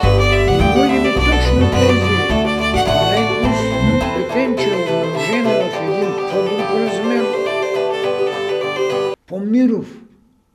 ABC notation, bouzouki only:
X:1
M:4/4
L:1/8
Q:"Swing" 1/4=210
K:Ador
V:1 name="Bouzouki"
[G,,D,B,G] [D,B,G] [G,,D,B,G] [D,B,G] [G,,D,B,G] [D,B,G] [G,,D,B,G] [D,B,G] | [B,,D,B,F] [D,B,F] [B,,D,B,F] [D,B,F] [B,,D,B,F] [D,B,F] [B,,D,B,F] [D,B,F] | [A,,D,A,F] [D,A,F] [A,,D,A,F] [D,A,F] [A,,D,A,F] [D,A,F] [A,,D,A,F] [D,A,F] | [E,CAB] [CAB] [E,CAB] [CAB] [E,CAB] [CAB] [E,CAB] [CAB] |
[C,A,EA] [A,EA] [C,A,EA] [A,EA] [C,A,EA] [A,EA] [C,A,EA] [A,EA] | [G,,D,B,G] [D,B,G] [G,,D,B,G] [D,B,G] [G,,D,B,G] [D,B,G] [G,,D,B,G] [D,B,G] | [A,,D,A,G] [D,A,G] [A,,D,A,G] [D,A,G] [A,,D,A,G] [D,A,G] [A,,D,A,G] [D,A,G] | [G,,D,B,G] [D,B,G] [G,,D,B,G] [D,B,G] [G,,D,B,G] [D,B,G] [G,,D,B,G] [D,B,G] |]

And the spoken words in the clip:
И може би точно тази валентност при Пенче е умножена в един по-друг размер, по-миров.